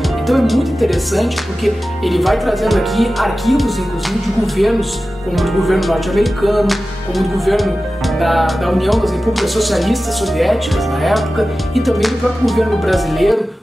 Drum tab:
HH |xxxxxx|xxxxxx|xxxxxx|xxxxxx|
CP |---x--|---x--|---x--|---x--|
BD |o-o--o|o-o---|o-o--o|o-o---|

HH |xxxxxx|
CP |---x--|
BD |o-o--o|